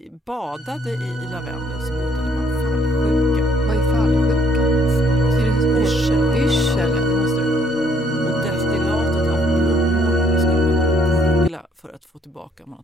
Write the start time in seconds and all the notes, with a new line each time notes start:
0.46 B1 B2 F#6
0.65 B3
0.88 A#4
1.17 D#4
2.22 C#5
7.52 D#2 D#3
7.68 A#3
7.80 F4
9.08 F#4